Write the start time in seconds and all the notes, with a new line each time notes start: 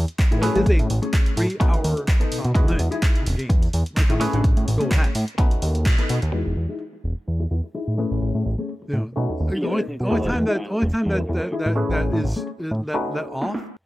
Already playing: E3 G#3 B4 D#5
0.08 closed hi-hat
0.19 kick, clap, closed hi-hat
0.31 A2 D#4 E4 G#4, closed hi-hat
0.42 A3 C#4 E4 G#4 B4, open hi-hat
0.56 A1, closed hi-hat
0.66 A1, kick, closed hi-hat
0.79 A2, closed hi-hat
0.90 A1, open hi-hat
1.02 A3 C#4 G#4, closed hi-hat
1.13 kick, clap, closed hi-hat
1.26 closed hi-hat
1.37 A2, open hi-hat
1.50 closed hi-hat
1.60 B2 A3 C#4 D#4 F#4 B4, muted clean electric guitar stroke, kick, closed hi-hat
1.73 D#2, muted clean electric guitar stroke, closed hi-hat
1.84 D#2, open hi-hat
1.97 closed hi-hat
2.08 kick, clap, closed hi-hat
2.20 B3 D#4 A4, closed hi-hat
2.32 B2, open hi-hat
2.44 B2, closed hi-hat
2.54 E2 E3 G#3 D#4 E4 F#4 G#4 B4 D#5, kick, closed hi-hat
2.68 E1, closed hi-hat
2.79 E2, open hi-hat
2.91 D#4 E4 G#4, closed hi-hat
3.02 kick, clap, closed hi-hat
3.16 closed hi-hat
3.26 E1, open hi-hat
3.39 closed hi-hat
3.49 E2, muted clean electric guitar stroke, kick, closed hi-hat
3.62 muted clean electric guitar stroke, closed hi-hat
3.73 E2, open hi-hat
3.86 closed hi-hat
3.97 kick, clap, closed hi-hat
4.09 A2 D#4 E4 G#4, closed hi-hat
4.20 A3 C#4 E4 G#4 B4, open hi-hat
4.33 A1, closed hi-hat
4.44 A1, kick, closed hi-hat
4.57 A2, closed hi-hat
4.68 A1, open hi-hat
4.80 A3 C#4 G#4, closed hi-hat
4.91 kick, clap, closed hi-hat
5.04 closed hi-hat
5.15 A2, open hi-hat
5.28 closed hi-hat
5.38 B2 A3 C#4 D#4 F#4 B4, muted clean electric guitar stroke, kick, closed hi-hat
5.51 D#2, muted clean electric guitar stroke, closed hi-hat
5.62 D#2, open hi-hat
5.75 closed hi-hat
5.86 B2, kick, clap, closed hi-hat
5.98 B3 D#4 A4, closed hi-hat
6.09 B2, open hi-hat
6.22 D#2, closed hi-hat
6.32 E2 E3 G#3 D#4 E4 F#4 G#4 B4 D#5
6.46 E1, closed hi-hat
6.57 E2
6.69 D#4 E4 G#4, closed hi-hat
6.80 closed hi-hat, cabasa
6.93 muted clean electric guitar stroke, closed hi-hat, cabasa
7.04 E1, cabasa
7.17 closed hi-hat, cabasa
7.28 E2, closed hi-hat, cabasa
7.40 muted clean electric guitar stroke, closed hi-hat, cabasa
7.51 E2, muted clean electric guitar stroke, cabasa
7.64 muted clean electric guitar stroke, closed hi-hat, cabasa
7.75 D#4 E4 G#4, closed hi-hat, cabasa
7.88 A2, closed hi-hat, cabasa
7.98 A3 C#4 E4 G#4 B4, cabasa
8.11 A1, closed hi-hat, cabasa
8.22 A1, closed hi-hat, cabasa
8.35 A2, closed hi-hat, cabasa
8.46 A1, cabasa
8.58 A3 C#4 G#4, closed hi-hat, cabasa
8.69 closed hi-hat, cabasa
8.82 muted clean electric guitar stroke, closed hi-hat, cabasa
8.93 A2, cabasa
9.06 closed hi-hat, cabasa
9.16 B2 A3 C#4 D#4 F#4 B4, closed hi-hat, cabasa
9.29 D#2, muted clean electric guitar stroke, closed hi-hat, cabasa
9.40 D#2, muted clean electric guitar stroke, cabasa
9.53 muted clean electric guitar stroke, closed hi-hat, cabasa
9.64 B3 D#4 A4, closed hi-hat, cabasa
9.76 closed hi-hat, cabasa
9.88 B2, cabasa
10.00 B2, muted clean electric guitar stroke, closed hi-hat, cabasa
10.10 E2 E3 G#3 D#4 E4 F#4 G#4 B4 D#5, closed hi-hat, cabasa
10.24 E1, closed hi-hat, cabasa
10.35 E2, cabasa
10.47 D#4 E4 G#4, closed hi-hat, cabasa
10.58 closed hi-hat, cabasa
10.71 muted clean electric guitar stroke, closed hi-hat, cabasa
10.82 E1, cabasa
10.94 closed hi-hat, cabasa
11.05 E2, closed hi-hat, cabasa
11.18 muted clean electric guitar stroke, closed hi-hat, cabasa
11.29 E2, muted clean electric guitar stroke, cabasa
11.41 muted clean electric guitar stroke, closed hi-hat, cabasa
11.52 D#4 E4 G#4, closed hi-hat, cabasa
11.65 A2, closed hi-hat, cabasa
11.76 A3 C#4 E4 G#4 B4, cabasa
11.89 A1, closed hi-hat, cabasa
12.00 A1, closed hi-hat, cabasa
12.13 A2, closed hi-hat, cabasa
12.24 A1, cabasa
12.36 A3 C#4 G#4, closed hi-hat, cabasa
12.47 closed hi-hat, cabasa
12.60 muted clean electric guitar stroke, closed hi-hat, cabasa
12.71 A2, cabasa
12.84 closed hi-hat, cabasa
12.94 A3 C#4 D#4 F#4 B4
13.42 snare
13.54 snare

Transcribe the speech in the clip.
there is a three-hour um, limit on games when it comes to Gold Hat. You know, Yeah, I only, the only time like, that only time that that that, the that final. is let let off